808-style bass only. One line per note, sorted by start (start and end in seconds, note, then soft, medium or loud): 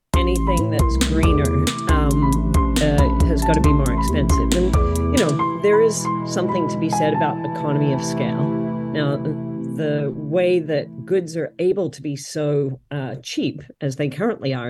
0.14 0.59 A1 loud
0.57 0.78 A2 loud
0.79 1.21 C2 loud
1.23 1.65 E2 loud
1.89 2.52 A1 loud
2.54 2.78 A1 loud
2.76 2.90 G#1 loud
2.88 2.98 A1 loud
2.98 3.19 A1 loud
3.20 3.55 A1 loud
3.54 3.63 C2 loud
3.64 4.09 A1 loud
4.08 4.21 E2 loud
4.19 4.29 A1 loud
4.30 4.72 A1 loud
4.73 5.16 E2 loud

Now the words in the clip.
anything that's greener um, uh, has got to be more expensive. And, mm. you know, there is something to be said about economy of scale. Now, the way that goods are able to be so uh, cheap as they currently are